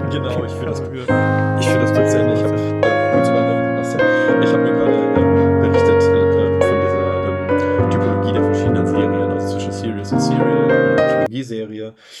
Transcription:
Already playing: F#2 C#3 G#3 A#3 C#4 D#4 F4 A#4 C5
1.08 G#2 D#3 C4 D#4 C5
1.66 D#4 C5
1.95 G#4 D#5
2.83 F4 C#5
3.12 A#2 F3 C#4
3.99 D#4 C5
4.28 A#2 F3 C#4 A#4
4.86 C#4 G#4
5.15 F#2 C#3 A#3 C#4 A#4
5.74 C#4 A#4
6.61 F#4 C#5
7.49 D4 B4
7.78 G2 F3 B3
8.36 D4 A4
8.66 G2 F3 B3
8.94 D4 B4
10.11 C3 D#3 A#3
10.40 C#4 A#4
10.69 D#4 C5
10.98 G4 D#5

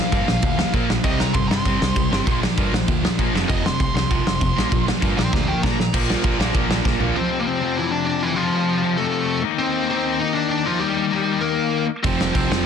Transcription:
Already playing: A#2 F3 A#3 F5
0.12 G2 A#2 F3 A#3, kick, crash
0.27 A#1 A#2 F3, snare
0.42 D2 A#2 F3, kick, crash
0.58 A#2 F3, snare
0.73 A#2 F3 A#3, kick, crash
0.89 A#1 A#2 F3, snare
1.03 C2 C3 G3 C4 D#5, kick, crash
1.20 C3 G3 A#5, snare
1.34 G1 C3 G3 C6, kick, crash
1.48 G2 C3 G3 C6, snare
1.65 G1 C3 G3 C4, kick, crash
1.81 C2 C3 G3, snare
1.96 C2 C3 G3, kick, crash
2.11 G1 C3 G3 C4, snare
2.26 A#1 A#2 F3 A#3, kick, crash
2.43 A#2 F3, snare
2.58 G2 A#2 F3 A#3, kick, crash
2.73 A#1 A#2 F3, snare
2.88 D2 A#2 F3, kick, crash
3.03 A#2 F3, snare
3.19 A#2 F3 A#3, kick, crash
3.34 F1 F2 C3 F3, snare
3.49 F1 F2 C3 F3 D#5, kick, crash
3.64 F2 C3 C6, snare
3.79 C2 F2 C3 C6, kick, crash
3.94 C2 F2 C3 C6, snare
4.10 C2 F2 C3 F3, kick, crash
4.26 F1 F2 C3, snare
4.41 F1 F2 C3, kick, crash
4.56 A#1 A#2 F3 A#3, snare
4.71 A#1 A#2 F3, kick, crash
4.86 A#2 F3, snare
5.00 G2 A#2 F3 A#3, kick, crash
5.17 A#1 A#2 F3 G5 C6, snare
5.31 D2 A#2 F3 D5 A#5, kick, snare
5.47 A#2 F3 A#4 G5
5.63 A#2 F3 A#3 A#5, kick, snare
5.79 A#2 F3, snare
5.94 A#1 A#2 F3 A#3, kick, crash
6.10 snare
6.24 A#1 A#2 F3 A#3, kick, ride
6.39 A#1 A#2 F3 A#3, snare
6.54 A#1 A#2 F3 A#3, kick, ride
6.69 A#1, snare
6.85 A#1 A#2 F3 A#3, kick, snare
7.00 A#1 A#2 F3 A#3, floor tom
7.15 F2 C3 F3 C4 C5
7.39 A#3
7.47 C4 C5
7.61 F2 C3 F3
7.77 E3 E4
7.91 D4 D5
8.06 D4 D5
8.23 E3 E4
8.36 F2 C3 F3 F4
8.83 F2 C3 F3
8.97 A3 A4
9.43 D#3 A#3 D#4
9.59 C4 C5
9.89 D#3 A#3 C4 D#4 C5
10.19 D#4 D#5
10.34 D4 D5
10.50 D4 D5
10.65 D#3 F3 A#3 D#4 F4
10.80 G3 G4
11.12 D#3 A#3 D#4
11.41 A#3 A#4
12.03 F1 F2 C3 F3 C4 C5, kick, crash
12.21 snare
12.33 C2 C4 C5, kick, crash
12.49 F1 F2 C3 F3, snare

